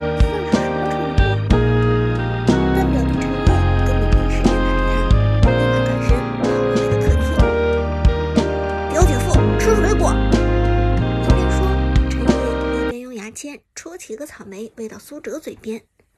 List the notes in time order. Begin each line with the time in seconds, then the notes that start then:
Already playing: D#2 D#3 A#3 D4 G4 A#4
0.20 A#4, kick, ride
0.52 D#3 A#3 D4 G4 C5, snare, ride
0.85 ride
1.18 G#1 G4, kick, ride
1.50 A#1 A#2 F3 G#3 A#3 D4 D#4 F4 G#4 A#4, kick, ride
1.57 D#4
1.82 ride
2.15 G4, ride
2.47 C2 C3 E3 A#3 C4 D#4 G#4, snare, ride
2.51 A#3 D#4 F#4 A#4
2.81 ride
3.13 F#1 C4 D#4 G#4, ride
3.46 F1 F3 G#3 C4 D#4 F4 G#4 G5, kick, ride
3.79 ride
4.12 kick, ride
4.44 C4 D#4 F4 G#4 C5 G5, snare, ride
4.78 ride
5.10 G#1 D5, kick, ride
5.42 A#1 A#2 D3 G#3 A#3 C4 C#4 F4 G#4 A#4, kick, ride
5.46 D4 F4 G#4 C5
5.76 ride
6.09 G4, kick, ride
6.40 C4 D4 F4 G#4 B4, snare
6.44 C4 D4 G#4
6.49 C5
6.75 snare
6.91 mid tom
7.07 D2 C5, floor tom
7.37 D#2 D#3 G3 A#3 D4 F4 G4 G#4, kick, ride
7.41 D4 G4 A#4
7.47 A#4
7.73 ride
8.05 A#4, kick, ride
8.36 D#3 A#3 D4 F4 G4 A#4, snare, ride
8.40 D4
8.69 ride
9.01 G1 G4, kick, ride
9.34 G#1 G#2 F3 G#3 A#3 C4 D#4 F4 G#4 A#4, kick, ride
9.38 C4 F4 G#4
9.67 ride
9.99 G4, ride
10.31 C4 D#4 F4 G#4 C5, snare, ride
10.35 A#3 C4 F4
10.65 ride
10.97 A#1 A#3 D#4 G4, ride
11.27 C2 C3 D#3 A#3 C4 D#4 G4 A#4 C5, kick, ride
11.63 ride
11.96 kick, ride
12.25 C4 D#4 G4 A#4, snare, ride
12.29 D#4 G4 A#4 D5
12.61 ride